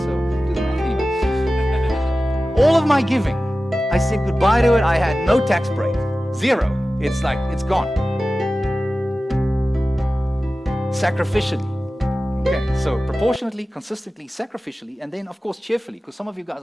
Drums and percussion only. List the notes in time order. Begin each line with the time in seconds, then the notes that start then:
0.55 kick
1.22 kick
1.90 kick
2.57 kick
3.25 kick
3.92 kick
4.60 kick
5.27 kick
5.94 kick
6.61 kick
7.29 kick
7.96 kick
8.64 kick
9.31 kick
9.98 kick
10.66 kick
11.33 kick
12.01 kick
12.68 kick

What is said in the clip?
So do the math. Anyway, all of my giving, I said goodbye to it. I had no tax break. Zero. It's like, it's gone. Sacrificially. Okay, so proportionately, consistently, sacrificially, and then, of course, cheerfully, because some of you guys